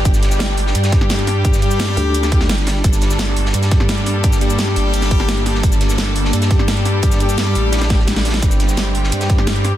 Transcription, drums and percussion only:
0.05 kick, closed hi-hat, shaker
0.14 snare, shaker
0.23 snare, closed hi-hat, shaker
0.31 snare, shaker
0.39 snare, closed hi-hat, shaker
0.49 snare
0.58 closed hi-hat, open hi-hat
0.66 snare
0.75 closed hi-hat, shaker
0.84 snare, closed hi-hat, shaker
0.92 kick, snare, closed hi-hat
1.01 snare
1.10 snare, closed hi-hat, shaker
1.18 snare, closed hi-hat
1.27 snare, closed hi-hat, open hi-hat, shaker
1.45 kick, closed hi-hat, shaker
1.53 snare, shaker
1.62 closed hi-hat, open hi-hat, shaker
1.71 shaker
1.79 snare, closed hi-hat, shaker
1.88 snare
1.97 closed hi-hat, open hi-hat, shaker
2.15 closed hi-hat, shaker
2.23 snare, closed hi-hat, shaker
2.31 kick, closed hi-hat
2.40 snare
2.49 snare, closed hi-hat, shaker
2.58 snare, closed hi-hat
2.67 snare, closed hi-hat, open hi-hat, shaker
2.75 snare
2.84 kick, closed hi-hat, shaker
2.93 snare, shaker
3.01 snare, closed hi-hat, shaker
3.10 snare, shaker
3.19 snare, closed hi-hat, shaker
3.29 snare
3.36 closed hi-hat, open hi-hat
3.45 snare
3.54 closed hi-hat, shaker
3.62 snare, closed hi-hat, shaker
3.71 kick, snare, closed hi-hat
3.80 snare
3.89 snare, closed hi-hat, shaker
3.98 snare, closed hi-hat
4.06 snare, closed hi-hat, open hi-hat, shaker
4.24 kick, closed hi-hat, shaker
4.32 snare, shaker
4.41 closed hi-hat, open hi-hat, shaker
4.50 shaker
4.59 snare, closed hi-hat, shaker
4.67 snare
4.76 closed hi-hat, open hi-hat
4.94 closed hi-hat, shaker
5.02 snare, closed hi-hat, shaker
5.11 kick, closed hi-hat
5.20 snare
5.29 snare, closed hi-hat, shaker
5.37 snare, closed hi-hat
5.46 snare, closed hi-hat, open hi-hat, shaker
5.54 snare
5.63 kick, closed hi-hat, shaker
5.71 snare, shaker
5.81 snare, closed hi-hat, shaker
5.89 snare, shaker
5.98 snare, closed hi-hat, shaker
6.07 snare
6.15 closed hi-hat, open hi-hat
6.25 snare
6.33 closed hi-hat, shaker
6.42 snare, closed hi-hat, shaker
6.49 kick, snare, closed hi-hat
6.59 snare
6.68 snare, closed hi-hat, shaker
6.77 snare, closed hi-hat
6.85 snare, closed hi-hat, open hi-hat, shaker
7.03 kick, closed hi-hat, shaker
7.12 snare, closed hi-hat, shaker
7.20 closed hi-hat, open hi-hat, shaker
7.29 shaker
7.38 snare, closed hi-hat, shaker
7.46 snare
7.55 closed hi-hat, open hi-hat, shaker
7.72 snare, closed hi-hat, shaker
7.77 snare, closed hi-hat
7.81 snare, closed hi-hat, shaker
7.89 kick, snare, closed hi-hat
7.99 snare
8.07 snare, closed hi-hat, shaker
8.16 snare, closed hi-hat
8.25 snare, closed hi-hat, open hi-hat, shaker
8.30 snare, closed hi-hat
8.33 snare, closed hi-hat
8.38 snare, closed hi-hat
8.42 kick, closed hi-hat, shaker
8.50 snare, shaker
8.60 snare, closed hi-hat, shaker
8.69 snare, shaker
8.77 snare, closed hi-hat, shaker
8.86 snare
8.95 closed hi-hat, open hi-hat
9.03 snare
9.12 closed hi-hat, shaker
9.21 snare, closed hi-hat, shaker
9.29 kick, closed hi-hat
9.38 snare
9.47 snare, closed hi-hat, shaker
9.56 snare, closed hi-hat
9.64 snare, closed hi-hat, open hi-hat, shaker

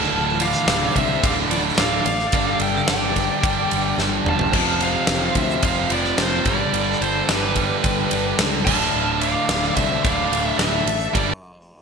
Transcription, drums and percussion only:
0.40 ride
0.68 snare, ride
0.96 kick, ride
1.23 kick, ride
1.51 ride
1.78 snare, ride
2.06 ride
2.19 snare
2.32 kick, ride
2.60 ride
2.88 snare, ride
3.16 kick, ride
3.43 kick, ride
3.71 ride
3.99 snare
4.26 mid tom
4.39 floor tom
4.53 kick, crash
4.80 ride
5.07 snare, ride
5.35 kick, ride
5.62 kick, ride
5.90 ride
6.04 snare
6.18 snare, ride
6.45 kick, ride
6.74 ride
7.02 ride
7.29 snare, ride
7.56 kick, ride
7.84 kick, ride
8.11 ride
8.39 snare, ride
8.67 kick, crash
8.81 snare
9.21 ride
9.49 snare, ride
9.76 kick, ride
10.04 kick, ride
10.33 ride
10.59 snare, ride
10.87 ride
11.15 kick, ride

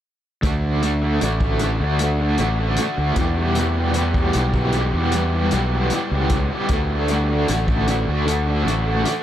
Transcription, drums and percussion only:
0.43 kick, closed hi-hat
0.82 closed hi-hat
1.21 closed hi-hat
1.41 kick
1.59 closed hi-hat
1.99 closed hi-hat
2.38 closed hi-hat
2.76 closed hi-hat
3.16 kick, closed hi-hat
3.55 closed hi-hat
3.94 closed hi-hat
4.14 kick
4.33 closed hi-hat
4.54 kick
4.72 closed hi-hat
5.12 closed hi-hat
5.51 closed hi-hat
5.90 closed hi-hat
6.29 kick, closed hi-hat
6.69 kick, closed hi-hat
7.08 closed hi-hat
7.48 closed hi-hat
7.68 kick
7.87 closed hi-hat
8.28 closed hi-hat
8.68 closed hi-hat
9.05 closed hi-hat

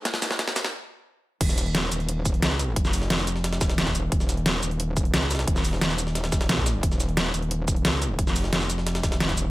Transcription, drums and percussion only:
0.05 kick, snare, closed hi-hat
0.14 snare, shaker
0.22 snare, closed hi-hat, open hi-hat, shaker
0.31 snare
0.39 kick, snare, closed hi-hat
0.48 snare, shaker
0.56 snare, closed hi-hat, shaker
0.64 snare
1.41 kick, closed hi-hat, crash
1.49 snare, shaker
1.58 snare, closed hi-hat, shaker
1.66 closed hi-hat
1.75 snare, closed hi-hat
1.92 closed hi-hat, shaker
2.00 closed hi-hat
2.09 closed hi-hat
2.25 kick, closed hi-hat, shaker
2.34 closed hi-hat
2.42 snare, closed hi-hat
2.51 closed hi-hat
2.59 closed hi-hat, shaker
2.76 kick, closed hi-hat
2.85 snare, shaker
2.93 closed hi-hat, open hi-hat, shaker
3.02 snare
3.10 snare, closed hi-hat
3.19 snare, shaker
3.27 closed hi-hat, shaker
3.36 snare
3.44 snare, closed hi-hat
3.53 snare, closed hi-hat
3.61 kick, snare, closed hi-hat, shaker
3.70 snare, closed hi-hat
3.78 snare, closed hi-hat
3.86 kick, snare, closed hi-hat
3.95 closed hi-hat, shaker
4.12 kick, closed hi-hat
4.20 snare, shaker
4.29 snare, closed hi-hat, shaker
4.37 closed hi-hat
4.46 snare, closed hi-hat
4.63 closed hi-hat, shaker
4.71 closed hi-hat
4.80 closed hi-hat
4.97 kick, closed hi-hat, shaker
5.05 closed hi-hat
5.14 snare, closed hi-hat
5.22 closed hi-hat
5.31 snare, closed hi-hat, shaker
5.35 snare, closed hi-hat
5.39 snare, closed hi-hat
5.47 kick, closed hi-hat
5.56 snare, shaker
5.65 closed hi-hat, open hi-hat, shaker
5.73 snare
5.81 snare, closed hi-hat
5.90 snare, shaker
5.98 closed hi-hat, shaker
6.07 snare
6.15 snare, closed hi-hat
6.24 snare, closed hi-hat
6.32 kick, snare, closed hi-hat, shaker
6.41 snare, closed hi-hat
6.49 snare, closed hi-hat
6.58 kick, snare
6.66 snare, closed hi-hat, shaker
6.83 kick, closed hi-hat
6.92 snare, shaker
7.00 snare, closed hi-hat, shaker
7.09 closed hi-hat
7.17 snare, closed hi-hat
7.34 closed hi-hat, shaker
7.42 closed hi-hat
7.51 closed hi-hat
7.68 kick, closed hi-hat, shaker
7.76 closed hi-hat
7.85 snare, closed hi-hat
7.93 closed hi-hat
8.02 closed hi-hat, shaker
8.19 kick, closed hi-hat
8.27 snare, shaker
8.36 closed hi-hat, open hi-hat, shaker
8.44 snare
8.53 snare, closed hi-hat
8.61 snare, shaker
8.70 closed hi-hat, shaker
8.78 snare
8.87 snare, closed hi-hat
8.95 snare, closed hi-hat
9.03 kick, snare, closed hi-hat, shaker
9.12 snare, closed hi-hat
9.20 snare, closed hi-hat
9.29 kick, snare, closed hi-hat
9.37 closed hi-hat, shaker

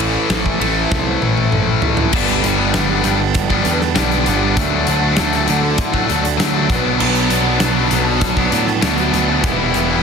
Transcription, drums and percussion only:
0.00 ride
0.30 snare, ride
0.46 kick
0.61 ride
0.92 kick, snare
1.22 high tom
1.37 high tom
1.52 mid tom
1.82 floor tom
1.97 floor tom
2.13 kick, crash
2.28 closed hi-hat
2.44 closed hi-hat
2.74 snare, closed hi-hat
3.04 closed hi-hat
3.34 kick, closed hi-hat
3.50 kick
3.65 closed hi-hat
3.81 snare
3.96 snare, closed hi-hat
4.12 closed hi-hat
4.26 closed hi-hat
4.57 kick, closed hi-hat
4.87 closed hi-hat
5.17 snare, closed hi-hat
5.33 snare, closed hi-hat
5.48 closed hi-hat
5.78 kick, closed hi-hat
5.94 kick
6.10 closed hi-hat
6.25 closed hi-hat
6.40 snare, closed hi-hat
6.70 kick, closed hi-hat
7.00 crash
7.15 closed hi-hat
7.30 closed hi-hat
7.60 snare, closed hi-hat
7.91 closed hi-hat
8.21 kick, closed hi-hat
8.37 kick
8.52 closed hi-hat
8.67 snare
8.82 snare, closed hi-hat
8.98 closed hi-hat
9.14 closed hi-hat
9.44 kick, closed hi-hat
9.74 closed hi-hat

